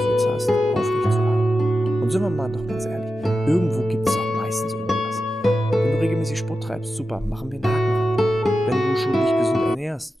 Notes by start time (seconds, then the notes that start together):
Already playing: A2 F#3 B3 D4 B4
0.48 G#4
0.76 F#4
1.04 A2
1.59 D4
1.86 D4
2.69 A3
3.23 A2 A4
4.07 C#5
4.89 C#5
5.44 A2 B4
5.73 A4
7.63 A2 F#4
8.18 A4
8.45 G#4
8.72 F#4
9.13 E4
9.55 F#4